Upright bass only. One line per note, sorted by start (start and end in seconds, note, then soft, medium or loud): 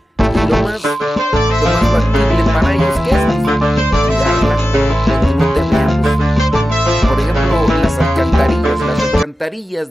0.19 0.31 A1 medium
0.35 0.47 A1 loud
0.52 0.64 A1 loud
1.33 1.78 A1 loud
1.81 2.57 A1 medium
2.62 2.93 E2 medium
2.95 3.10 E2 medium
3.11 3.87 D2 medium
3.92 4.38 A1 loud
4.41 5.17 A1 medium
5.23 5.53 E2 medium
5.56 5.71 E2 medium
5.72 6.47 D2 loud
6.53 6.99 A1 medium
7.02 7.78 A1 loud
7.83 8.29 E2 loud
8.32 9.08 D2 medium
9.14 9.23 F2 loud